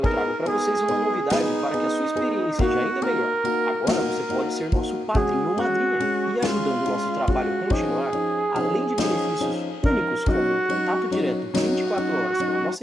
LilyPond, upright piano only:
\new Staff \with { instrumentName = "Upright piano" } { \time 6/8 \key cis \mixolydian \tempo 4. = 47 <b dis' gis'>8 <b dis' gis'>8 <b dis' gis'>8 <b dis' gis'>8 <b dis' gis'>8 <b dis' gis'>8 | <ais dis' fis'>8 <ais dis' fis'>8 <ais dis' fis'>8 <ais dis' fis'>8 <ais dis' fis'>8 <ais dis' fis'>8 | <gis cis' fis'>8 <gis cis' fis'>8 <gis cis' fis'>8 <gis cis' eis'>8 <gis cis' eis'>8 <gis cis' eis'>8 | <eis cis' dis'>8 <eis cis' dis'>8 <eis cis' dis'>8 <eis cis' dis'>8 <eis cis' dis'>8 <eis cis' dis'>8 |
<fis cis' dis'>8 <fis cis' dis'>8 <fis cis' dis'>8 <fis cis' dis'>8 <fis cis' dis'>8 <fis cis' dis'>8 | }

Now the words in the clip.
eu trago para vocês uma novidade para que a sua experiência seja ainda melhor. Agora você pode ser nosso padrinho ou madrinha e ajudando o nosso trabalho a continuar Além de benefícios únicos como um contato direto 24 horas com a nossa